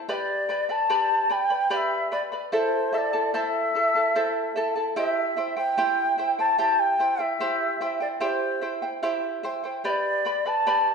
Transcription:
0.08 0.49 G4 medium
0.08 0.48 B4 medium
0.08 0.49 D5 medium
0.08 0.14 E5 medium
0.08 0.47 G5 medium
0.08 0.49 B5 medium
0.13 0.72 D5 medium
0.49 0.69 B4 medium
0.49 0.68 D5 medium
0.49 0.69 G5 medium
0.49 0.68 B5 medium
0.69 0.89 B4 soft
0.69 0.89 D5 soft
0.69 1.34 A5 medium
0.69 0.89 B5 soft
0.89 1.30 G4 medium
0.89 1.29 B4 medium
0.89 1.29 D5 medium
0.89 1.28 G5 medium
0.89 1.30 B5 medium
1.30 1.51 B4 medium
1.30 1.50 D5 medium
1.30 1.50 G5 medium
1.30 1.72 G5 medium
1.30 1.49 B5 medium
1.50 1.69 B4 soft
1.50 1.70 D5 soft
1.50 1.70 B5 soft
1.70 2.11 G4 medium
1.70 2.11 B4 medium
1.70 2.11 D5 medium
1.70 1.77 F5 medium
1.70 2.10 G5 medium
1.70 2.12 B5 medium
1.76 2.10 E5 medium
2.12 2.32 B4 medium
2.12 2.31 D5 medium
2.12 2.22 D5 medium
2.12 2.32 G5 medium
2.12 2.31 B5 medium
2.32 2.53 B4 soft
2.32 2.53 D5 soft
2.32 2.52 B5 soft
2.52 2.92 E4 medium
2.52 2.93 A4 medium
2.52 2.93 C5 medium
2.52 2.58 D5 medium
2.52 2.91 E5 medium
2.52 2.93 A5 medium
2.57 2.95 C5 medium
2.93 3.13 E4 medium
2.93 3.13 A4 medium
2.93 3.13 E5 medium
2.93 2.98 E5 medium
2.93 3.12 A5 medium
2.97 3.36 D5 medium
3.13 3.33 E4 soft
3.13 3.33 A4 soft
3.13 3.33 A5 medium
3.34 3.74 E4 medium
3.34 3.75 A4 medium
3.34 3.74 C5 medium
3.34 3.74 E5 medium
3.34 4.56 E5 medium
3.34 3.75 A5 medium
3.75 3.95 E4 medium
3.75 3.95 A4 medium
3.75 3.95 E5 medium
3.75 3.94 A5 medium
3.95 4.15 E4 soft
3.95 4.15 A4 soft
3.95 4.15 A5 medium
4.15 4.55 E4 medium
4.15 4.55 A4 medium
4.15 4.56 C5 medium
4.15 4.54 E5 medium
4.15 4.56 A5 medium
4.56 4.76 E4 medium
4.56 4.75 A4 medium
4.56 4.75 E5 medium
4.56 4.74 A5 medium
4.75 4.95 E4 soft
4.75 4.96 A4 soft
4.75 4.96 A5 soft
4.96 5.36 E4 medium
4.96 5.37 G4 medium
4.96 5.37 C5 medium
4.96 5.35 E5 medium
4.96 5.54 E5 medium
4.96 5.36 G5 medium
5.37 5.56 E4 medium
5.37 5.56 C5 medium
5.37 5.57 E5 medium
5.37 5.55 G5 medium
5.57 5.77 E4 soft
5.57 5.77 C5 soft
5.57 5.77 G5 medium
5.57 6.35 G5 loud
5.78 6.17 E4 medium
5.78 6.19 G4 medium
5.78 6.18 C5 medium
5.78 6.17 E5 medium
5.78 6.18 G5 medium
6.18 6.38 E4 medium
6.18 6.38 C5 medium
6.18 6.39 E5 soft
6.18 6.37 G5 medium
6.39 6.58 E4 soft
6.39 6.58 C5 soft
6.39 6.58 G5 soft
6.39 6.58 A5 medium
6.58 6.99 E4 medium
6.58 7.00 G4 medium
6.58 6.99 C5 medium
6.58 6.98 E5 medium
6.58 7.00 G5 medium
6.58 6.81 A5 loud
6.79 7.22 G5 medium
6.99 7.19 E4 medium
6.99 7.19 C5 medium
6.99 7.20 E5 soft
6.99 7.18 G5 medium
7.19 7.39 E4 soft
7.19 7.40 C5 soft
7.19 8.01 E5 loud
7.19 7.40 G5 soft
7.40 7.80 E4 medium
7.40 7.81 G4 medium
7.40 7.80 C5 medium
7.40 7.80 E5 medium
7.40 7.81 G5 medium
7.81 8.01 E4 medium
7.81 8.00 C5 medium
7.81 8.02 E5 medium
7.81 7.99 G5 medium
8.00 8.20 E4 soft
8.00 8.20 C5 soft
8.00 8.08 D5 medium
8.00 8.20 G5 medium
8.20 8.61 E4 medium
8.20 8.62 G4 medium
8.20 8.61 C5 medium
8.20 8.28 D5 medium
8.20 8.60 E5 medium
8.20 8.62 G5 medium
8.27 9.00 C5 medium
8.62 8.82 E4 medium
8.62 8.82 C5 medium
8.62 8.83 E5 medium
8.62 8.81 G5 medium
8.82 9.02 E4 soft
8.82 9.02 C5 soft
8.82 9.02 G5 soft
9.03 9.43 E4 medium
9.03 9.44 G4 medium
9.03 9.43 C5 medium
9.03 9.42 E5 medium
9.03 9.44 G5 medium
9.43 9.64 E4 medium
9.43 9.64 C5 medium
9.43 9.64 E5 medium
9.43 9.62 G5 medium
9.64 9.84 E4 soft
9.64 9.84 C5 soft
9.64 9.83 G5 soft
9.84 10.25 G4 medium
9.84 10.24 B4 medium
9.84 10.25 D5 medium
9.84 9.90 E5 medium
9.84 10.24 G5 medium
9.84 10.25 B5 medium
9.89 10.48 D5 medium
10.25 10.46 B4 medium
10.25 10.45 D5 medium
10.25 10.46 G5 medium
10.25 10.44 B5 medium
10.46 10.66 B4 soft
10.46 10.66 D5 soft
10.46 10.94 A5 medium
10.46 10.66 B5 soft
10.66 10.94 G4 medium
10.66 10.94 B4 medium
10.66 10.94 D5 medium
10.66 10.94 G5 medium
10.66 10.94 B5 medium

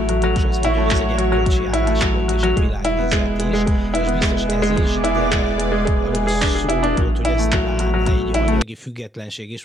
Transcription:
0.00 2.54 A1 medium
0.00 0.09 F#3 loud
0.00 0.78 A3 medium
0.00 2.57 A3 medium
0.00 0.65 E4 loud
0.00 3.56 F#4 medium
0.09 0.17 F#3 medium
0.09 closed hi-hat medium
0.15 2.57 C#5 medium
0.22 0.35 F#3 loud
0.22 closed hi-hat soft
0.36 0.45 F#3 medium
0.36 kick loud
0.36 closed hi-hat soft
0.63 0.72 E4 loud
0.63 closed hi-hat medium
0.78 0.91 A3 medium
0.91 1.05 F#3 medium
0.91 kick loud
0.91 clap medium
0.91 closed hi-hat soft
1.18 1.27 F#3 medium
1.18 closed hi-hat medium
1.32 1.44 F#3 medium
1.46 1.54 F#3 medium
1.46 kick loud
1.46 closed hi-hat soft
1.73 1.82 E4 loud
1.73 closed hi-hat medium
1.87 2.01 A3 medium
1.87 closed hi-hat soft
2.01 2.15 F#3 medium
2.01 kick loud
2.01 clap loud
2.01 closed hi-hat soft
2.28 2.37 F#3 medium
2.28 closed hi-hat medium
2.43 2.56 F#3 loud
2.43 closed hi-hat soft
2.57 6.94 E1 medium
2.57 2.65 G#3 medium
2.57 kick loud
2.57 closed hi-hat soft
2.82 8.61 B3 medium
2.82 2.92 E4 loud
2.82 closed hi-hat medium
2.98 3.11 B3 medium
3.12 3.25 G#3 medium
3.12 kick loud
3.12 clap medium
3.12 closed hi-hat soft
3.39 3.47 G#3 medium
3.39 closed hi-hat medium
3.53 3.65 G#3 medium
3.66 3.74 G#3 medium
3.66 kick loud
3.66 closed hi-hat soft
3.86 8.62 G#4 medium
3.94 4.02 E4 loud
3.94 closed hi-hat medium
4.07 4.21 B3 medium
4.07 closed hi-hat soft
4.21 4.35 G#3 medium
4.21 kick loud
4.21 clap loud
4.21 closed hi-hat soft
4.49 4.57 G#3 medium
4.49 closed hi-hat medium
4.55 6.97 D5 medium
4.62 4.75 G#3 loud
4.62 closed hi-hat soft
4.76 4.85 G#3 medium
4.76 kick loud
4.76 closed hi-hat soft
5.04 5.12 E4 loud
5.04 closed hi-hat medium
5.17 5.31 B3 medium
5.31 5.45 G#3 medium
5.31 kick loud
5.31 clap medium
5.31 closed hi-hat soft
5.58 5.67 G#3 medium
5.58 closed hi-hat medium
5.72 5.84 G#3 medium
5.85 5.94 G#3 medium
5.85 kick loud
5.85 closed hi-hat soft
6.13 6.27 G#3 medium
6.13 closed hi-hat medium
6.27 6.41 G#4 medium
6.27 closed hi-hat soft
6.41 6.55 D4 medium
6.41 kick loud
6.41 clap medium
6.41 closed hi-hat soft
6.55 6.63 G#4 medium
6.69 6.82 E4 loud
6.69 closed hi-hat medium
6.83 6.96 D4 loud
6.83 closed hi-hat soft
6.97 8.62 A1 medium
6.97 7.05 F#3 medium
6.97 kick loud
6.97 closed hi-hat soft
7.25 7.33 E4 loud
7.25 closed hi-hat medium
7.39 7.52 A3 medium
7.52 7.66 F#3 medium
7.52 kick loud
7.52 clap medium
7.52 closed hi-hat soft
7.61 8.62 A3 medium
7.79 7.88 F#3 medium
7.79 closed hi-hat medium
7.94 8.05 F#3 medium
8.06 8.15 F#3 medium
8.06 kick loud
8.06 closed hi-hat soft
8.17 8.62 F#4 medium
8.34 8.43 E4 loud
8.34 closed hi-hat medium
8.48 8.61 A3 medium
8.48 closed hi-hat soft
8.55 8.62 C#5 medium

